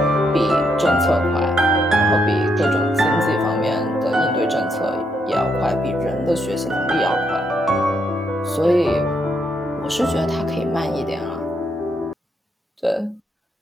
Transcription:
0.00 0.84 D2 medium
0.00 0.26 C5 medium
0.00 0.47 D5 medium
0.00 0.51 D6 loud
0.15 0.44 G4 medium
0.33 0.61 C5 medium
0.50 0.79 D4 soft
0.50 0.84 E5 medium
0.50 0.86 E6 medium
0.69 0.87 C5 soft
0.85 1.89 F2 medium
0.85 1.53 F5 medium
0.85 1.57 F6 loud
1.05 1.33 C5 soft
1.23 1.51 F4 medium
1.40 1.68 C5 soft
1.57 1.86 D#4 medium
1.57 1.91 G5 medium
1.57 1.92 G6 loud
1.76 1.93 C5 soft
1.91 2.95 G#2 medium
1.91 2.59 G#5 medium
1.91 2.62 G#6 loud
2.10 2.38 G#4 soft
2.27 2.56 F#4 soft
2.46 2.74 G#4 medium
2.62 2.92 C#4 soft
2.62 2.97 F5 medium
2.62 2.98 F6 medium
2.81 2.99 G#4 soft
2.99 5.27 A2 medium
2.99 4.08 A5 medium
2.99 4.12 A6 loud
3.19 3.48 C5 soft
3.37 3.67 E4 soft
3.56 3.86 C5 soft
3.76 4.05 C4 medium
3.94 4.24 C5 soft
4.13 4.44 E4 soft
4.13 5.28 F#5 medium
4.13 5.31 F#6 medium
4.34 4.52 D4 soft
4.53 4.83 E4 soft
4.72 5.04 C5 soft
4.93 5.24 E4 soft
5.13 5.32 C5 soft
5.32 7.66 C2 medium
5.32 6.66 E5 medium
5.32 6.69 E6 medium
5.53 5.84 B4 soft
5.73 6.03 E4 soft
5.93 6.23 B4 soft
6.11 6.42 C4 soft
6.32 6.62 B4 soft
6.51 6.81 E4 soft
6.70 6.89 D4 soft
6.70 6.89 F#5 soft
6.70 6.89 F#6 medium
6.89 7.21 E4 soft
6.89 7.08 G5 medium
6.89 7.09 G6 medium
7.11 7.42 B4 soft
7.11 7.29 F#5 soft
7.11 7.30 F#6 medium
7.29 7.61 E4 soft
7.29 7.48 E5 soft
7.29 7.49 E6 medium
7.50 7.69 B4 soft
7.50 7.68 D5 soft
7.50 7.69 D6 medium
7.67 8.82 G2 soft
7.67 8.82 C#5 medium
7.67 8.86 C#6 medium
7.88 8.20 B4 soft
8.08 8.40 E4 soft
8.28 8.59 B4 soft
8.47 8.78 D4 soft
8.66 8.86 B4 soft
8.85 9.98 D2 medium
8.85 9.98 D5 medium
8.85 10.01 D6 medium
9.05 9.35 A4 soft
9.24 9.54 E4 soft
9.43 9.74 A4 soft
9.62 9.94 D4 soft
9.82 10.02 A4 soft
10.01 12.13 E2 soft
10.01 11.96 E5 medium
10.01 11.99 E6 medium
10.22 10.53 G4 soft
10.41 10.72 E4 soft
10.60 10.91 G4 soft
10.79 11.11 D4 soft
10.99 11.31 G4 soft
11.19 11.50 E4 soft
11.38 11.58 D4 soft
11.57 11.90 E4 soft
11.79 12.12 G4 soft
11.99 12.13 E4 soft

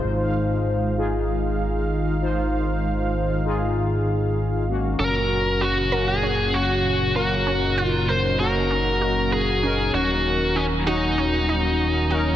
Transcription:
0.00 4.95 G#3 medium
0.00 0.94 D#4 medium
0.00 4.95 D#4 medium
0.00 0.94 F4 medium
0.00 0.94 C5 loud
0.04 4.96 G#1 medium
0.04 4.95 D#3 medium
0.04 4.95 F5 medium
0.97 2.17 D#4 medium
0.97 2.17 F4 medium
0.97 2.17 G#4 loud
2.21 3.41 D#4 medium
2.21 3.41 F4 medium
2.21 3.41 C5 loud
3.45 4.65 D#4 medium
3.45 4.65 F4 medium
3.45 4.65 G#4 loud
4.68 5.88 A#3 medium
4.68 5.88 C#4 medium
4.68 5.88 F#4 medium
4.99 9.91 F#1 medium
4.99 9.90 A#2 medium
4.99 9.90 C#3 medium
4.99 12.35 F#3 medium
4.99 7.44 C#4 medium
4.99 5.25 C#4 medium
4.99 12.35 F#4 medium
4.99 5.63 A#4 loud
5.61 5.86 F#4 medium
5.61 6.09 F#4 medium
5.92 7.12 A#3 medium
5.92 7.12 C#4 medium
5.92 7.12 F#4 loud
5.92 6.17 A#4 loud
6.08 6.56 G#4 loud
6.23 6.48 C#4 medium
6.54 6.79 F#4 medium
6.54 7.15 F#4 loud
7.16 8.36 A#3 medium
7.16 8.36 C#4 medium
7.16 7.80 F#4 medium
7.16 7.41 A#4 medium
7.16 8.36 A#4 loud
7.47 7.72 C#4 medium
7.47 9.92 D#4 medium
7.78 8.12 F4 medium
7.78 7.93 F#4 loud
8.09 8.34 A#4 medium
8.09 8.37 C5 loud
8.39 9.59 A#3 medium
8.39 9.59 C#4 medium
8.39 9.59 F#4 loud
8.39 9.32 A#4 loud
8.71 8.96 C#4 medium
9.01 9.27 F#4 medium
9.32 9.90 G#4 loud
9.32 9.62 A#4 medium
9.63 9.93 C#4 medium
9.63 10.83 C#4 medium
9.63 10.83 D#4 medium
9.63 10.83 A#4 loud
9.94 12.35 D#1 medium
9.94 12.35 D#3 medium
9.94 12.35 A#3 medium
9.94 10.19 C#4 medium
9.94 12.35 C#4 medium
9.94 10.58 F#4 loud
10.56 10.64 C#4 medium
10.56 10.81 D#4 medium
10.87 12.07 C#4 medium
10.87 12.07 D#4 medium
10.87 12.35 D#4 medium
10.87 12.07 F#4 loud
10.87 11.12 F#4 loud
11.18 11.43 C#4 medium
11.49 11.74 D#4 medium
12.11 12.35 C#4 medium
12.11 12.35 D#4 medium
12.11 12.35 F#4 medium
12.11 12.35 A#4 loud

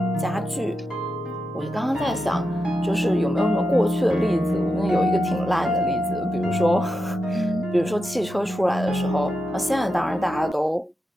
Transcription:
0.00 1.99 A#2 medium
0.00 2.64 A#4 soft
0.00 2.29 D#5 medium
0.00 3.36 F5 medium
0.14 1.59 D#3 soft
0.53 1.24 C4 soft
0.90 3.01 G#4 medium
0.90 1.99 C6 loud
1.25 1.98 C4 soft
1.60 1.99 D#3 soft
1.95 4.12 C#2 medium
1.95 5.85 A#5 medium
2.31 3.71 F3 soft
2.65 3.36 D#4 medium
2.65 4.12 G#5 medium
3.02 4.13 G#4 medium
3.37 7.27 D#4 soft
3.37 5.63 F5 medium
3.72 7.62 F3 medium
4.10 6.45 D#2 medium
4.10 6.45 C#5 medium
4.49 6.02 F#3 soft
4.89 5.63 A#3 soft
4.89 8.79 F#5 medium
5.27 7.62 F4 medium
5.64 7.21 A#3 soft
5.64 6.42 F5 medium
6.03 6.83 F#3 soft
6.43 8.91 G#2 soft
6.43 10.33 F5 medium
6.84 8.43 F#3 soft
7.22 8.02 A#3 soft
7.22 10.52 D#5 medium
7.63 9.27 F4 soft
8.03 8.91 A#3 soft
8.45 8.91 F#3 soft
8.87 10.52 C#2 medium
8.87 10.52 G#4 medium
8.87 10.52 G#5 medium
9.09 9.68 D#4 soft
9.28 9.88 F4 soft
9.48 10.52 C4 soft
9.69 10.08 D#4 soft
9.90 10.25 F4 soft
10.10 10.51 D#4 medium
10.32 10.52 F4 medium

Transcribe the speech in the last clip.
加剧。我刚刚在想。就是有没有什么过去的例子？我那有一个挺烂的例子，比如说，比如说汽车出来的时候，啊，现在当然大家都